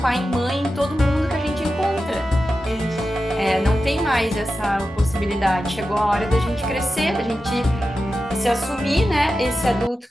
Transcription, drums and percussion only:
0.14 pandeiro, shaker, surdo
0.33 pandeiro, tamborim, shaker, surdo
0.49 pandeiro, tamborim, shaker
0.65 pandeiro, tamborim
0.81 pandeiro, shaker, surdo
0.99 pandeiro, shaker, surdo
1.16 pandeiro, shaker
1.31 pandeiro, tamborim
1.47 pandeiro, shaker, surdo
1.65 pandeiro, shaker, surdo
1.83 pandeiro, tamborim, shaker
1.97 pandeiro, tamborim, shaker
2.13 pandeiro, shaker, surdo
2.31 pandeiro, shaker, surdo
2.49 pandeiro, tamborim, shaker
2.64 pandeiro
2.79 pandeiro, shaker, surdo
2.98 pandeiro, tamborim, shaker, surdo
3.16 pandeiro, tamborim, shaker
3.30 pandeiro, tamborim
3.47 pandeiro, shaker, surdo
3.66 pandeiro, shaker, surdo
3.83 pandeiro, shaker
3.98 pandeiro, tamborim, shaker
4.14 pandeiro, shaker, surdo
4.31 pandeiro, shaker, surdo
4.49 pandeiro, tamborim, shaker
4.64 pandeiro, tamborim, shaker
4.80 pandeiro, shaker, surdo
4.98 pandeiro, shaker, surdo
5.16 pandeiro, tamborim, shaker
5.31 pandeiro
5.47 pandeiro, shaker, surdo
5.65 pandeiro, tamborim, shaker, surdo
5.82 pandeiro, tamborim, shaker
5.97 pandeiro, tamborim, shaker, surdo
6.13 pandeiro, shaker, surdo
6.31 pandeiro, shaker, surdo
6.48 pandeiro, shaker
6.63 pandeiro, tamborim, shaker
6.80 pandeiro, shaker, surdo
6.98 pandeiro, shaker, surdo
7.15 pandeiro, tamborim, shaker
7.30 pandeiro, tamborim
7.46 pandeiro, shaker, surdo
7.64 pandeiro, shaker, surdo
7.82 pandeiro, tamborim, shaker
7.97 pandeiro
8.13 pandeiro, shaker, surdo
8.31 pandeiro, tamborim, shaker, surdo
8.48 pandeiro, tamborim, shaker
8.62 pandeiro, tamborim
8.78 pandeiro, shaker, surdo
8.97 pandeiro, shaker, surdo
9.14 pandeiro, shaker
9.29 pandeiro, tamborim
9.45 pandeiro, shaker, surdo
9.63 pandeiro, shaker, surdo
9.81 pandeiro, tamborim, shaker

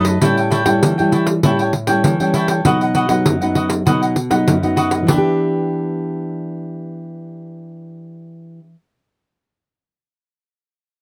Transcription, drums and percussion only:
0.05 pandeiro
0.22 pandeiro
0.37 pandeiro
0.52 pandeiro
0.66 pandeiro
0.83 pandeiro
0.99 pandeiro
1.12 pandeiro
1.27 pandeiro
1.43 pandeiro
1.59 pandeiro
1.73 pandeiro
1.87 pandeiro
2.04 pandeiro
2.20 pandeiro
2.34 pandeiro
2.48 pandeiro
2.65 pandeiro
2.81 pandeiro
2.95 pandeiro
3.09 pandeiro
3.26 pandeiro
3.42 pandeiro
3.55 pandeiro
3.70 pandeiro
3.87 pandeiro
4.02 pandeiro
4.16 pandeiro
4.31 pandeiro
4.48 pandeiro
4.63 pandeiro
4.77 pandeiro
4.91 pandeiro
5.08 pandeiro

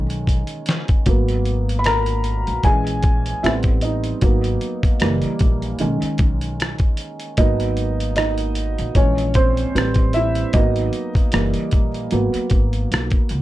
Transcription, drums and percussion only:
0.10 closed hi-hat
0.27 kick, closed hi-hat
0.47 closed hi-hat
0.66 snare, closed hi-hat
0.88 kick, closed hi-hat
1.06 kick, closed hi-hat
1.28 closed hi-hat
1.45 closed hi-hat
1.69 closed hi-hat
1.84 cross-stick, closed hi-hat
2.06 closed hi-hat
2.24 closed hi-hat
2.47 closed hi-hat
2.63 kick, closed hi-hat
2.87 closed hi-hat
3.03 kick, closed hi-hat
3.26 closed hi-hat
3.44 cross-stick, closed hi-hat
3.63 kick, closed hi-hat
3.81 closed hi-hat
4.04 closed hi-hat
4.21 kick, closed hi-hat
4.44 closed hi-hat
4.61 closed hi-hat
4.83 kick, closed hi-hat
5.00 cross-stick, closed hi-hat
5.22 closed hi-hat
5.39 kick, closed hi-hat
5.62 closed hi-hat
5.79 closed hi-hat
6.02 closed hi-hat
6.18 kick, closed hi-hat
6.41 closed hi-hat
6.60 cross-stick, closed hi-hat
6.79 kick, closed hi-hat
6.97 closed hi-hat
7.20 closed hi-hat
7.37 kick, closed hi-hat
7.60 closed hi-hat
7.77 closed hi-hat
8.00 closed hi-hat
8.16 cross-stick, closed hi-hat
8.38 closed hi-hat
8.55 closed hi-hat
8.78 closed hi-hat
8.95 kick, closed hi-hat
9.18 closed hi-hat
9.34 kick, closed hi-hat
9.57 closed hi-hat
9.76 cross-stick, closed hi-hat
9.94 kick, closed hi-hat
10.13 closed hi-hat
10.35 closed hi-hat
10.53 kick, closed hi-hat
10.76 closed hi-hat
10.93 closed hi-hat
11.15 kick, closed hi-hat
11.32 cross-stick, closed hi-hat
11.54 closed hi-hat
11.71 kick, closed hi-hat
11.94 closed hi-hat
12.11 closed hi-hat
12.34 closed hi-hat
12.50 kick, closed hi-hat
12.73 closed hi-hat
12.92 cross-stick, closed hi-hat
13.10 kick, closed hi-hat
13.29 closed hi-hat

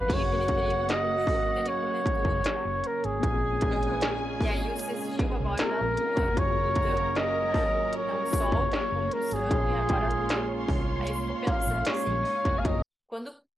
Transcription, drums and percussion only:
0.10 kick, closed hi-hat, crash
0.48 kick, closed hi-hat
0.70 closed hi-hat
0.89 snare, closed hi-hat
1.27 kick, open hi-hat
1.65 closed hi-hat
2.06 kick, closed hi-hat
2.25 kick
2.44 snare, closed hi-hat
2.84 closed hi-hat
3.04 closed hi-hat
3.23 kick, closed hi-hat
3.61 kick, closed hi-hat
3.83 closed hi-hat
4.01 snare, closed hi-hat
4.41 kick, open hi-hat
4.79 closed hi-hat
5.19 kick, closed hi-hat
5.58 snare, closed hi-hat
5.97 closed hi-hat
6.17 kick, closed hi-hat
6.37 kick, closed hi-hat
6.75 kick, closed hi-hat
6.97 closed hi-hat
7.15 snare, closed hi-hat
7.54 kick, open hi-hat
7.93 closed hi-hat
8.33 kick, closed hi-hat
8.52 kick
8.72 snare, closed hi-hat
9.11 closed hi-hat
9.31 closed hi-hat
9.51 kick, closed hi-hat
9.89 kick, closed hi-hat
10.10 closed hi-hat
10.29 snare, closed hi-hat
10.68 kick, open hi-hat
11.07 closed hi-hat
11.47 kick, closed hi-hat
11.85 snare, closed hi-hat
12.25 open hi-hat
12.45 kick, snare, closed hi-hat
12.65 kick, closed hi-hat

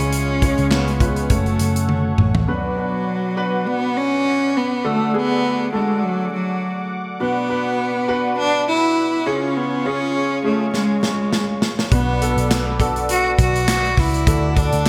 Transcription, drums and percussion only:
0.00 closed hi-hat
0.13 closed hi-hat
0.42 kick, closed hi-hat
0.58 closed hi-hat
0.71 snare, clap
0.88 closed hi-hat
1.00 kick, closed hi-hat
1.16 closed hi-hat
1.30 kick, closed hi-hat
1.46 closed hi-hat
1.59 closed hi-hat
1.76 closed hi-hat
1.89 high tom
2.18 mid tom
2.35 floor tom
10.74 snare
11.03 snare
11.33 snare
11.62 snare
11.79 snare
11.92 kick, closed hi-hat
12.22 closed hi-hat
12.38 closed hi-hat
12.51 snare, clap, closed hi-hat
12.80 kick, closed hi-hat
12.96 closed hi-hat
13.09 closed hi-hat
13.39 kick, closed hi-hat
13.56 closed hi-hat
13.68 snare, clap, closed hi-hat
13.85 closed hi-hat
13.97 kick, snare, open hi-hat
14.14 closed hi-hat
14.27 kick, closed hi-hat
14.57 kick, closed hi-hat
14.73 closed hi-hat

